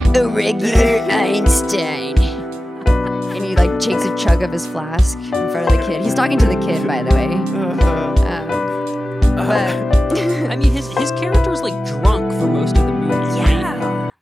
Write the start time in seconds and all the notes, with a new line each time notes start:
0.04 E3 G3 B3 E4 G4 B4 F#5, kick, closed hi-hat
0.39 closed hi-hat
0.75 G4 E5, kick, closed hi-hat
1.10 C4 A4, closed hi-hat
1.44 E4 B4, kick, closed hi-hat
1.63 closed hi-hat
1.82 closed hi-hat
2.17 kick, closed hi-hat
2.52 closed hi-hat
2.86 B2 F#3 B3 D4 B4, kick, closed hi-hat
3.22 closed hi-hat
3.39 closed hi-hat
3.56 D4 A4, kick, closed hi-hat
3.92 D4 B4, closed hi-hat
4.28 kick, closed hi-hat
4.64 closed hi-hat
4.99 kick, closed hi-hat
5.33 F#4 D5, closed hi-hat
5.67 E3 G3 C4 E4 G4 C5, kick, closed hi-hat
6.04 C3 G3 E4, closed hi-hat
6.38 C4 A4, kick, closed hi-hat
6.75 closed hi-hat
7.08 C4 G4, kick, closed hi-hat
7.46 closed hi-hat
7.78 C3 G3 D4 E4 B4, kick, closed hi-hat
8.16 B2, kick, closed hi-hat
8.49 D4 B4, closed hi-hat
8.87 closed hi-hat
9.21 G3 B3 D4, kick, closed hi-hat
9.55 E4 C5, closed hi-hat
9.91 G4 D5, kick, closed hi-hat
10.11 closed hi-hat
10.29 closed hi-hat
10.64 kick, closed hi-hat
10.97 E4 C5, closed hi-hat
11.32 G3 E4 B4 F#5, kick, closed hi-hat
11.69 closed hi-hat
11.87 closed hi-hat
12.03 E4 A4, kick, closed hi-hat
12.40 E3 G3 B3, closed hi-hat
12.75 B3 G4, kick, closed hi-hat
13.09 D4 B4, closed hi-hat
13.46 kick, closed hi-hat
13.80 D4 B4, closed hi-hat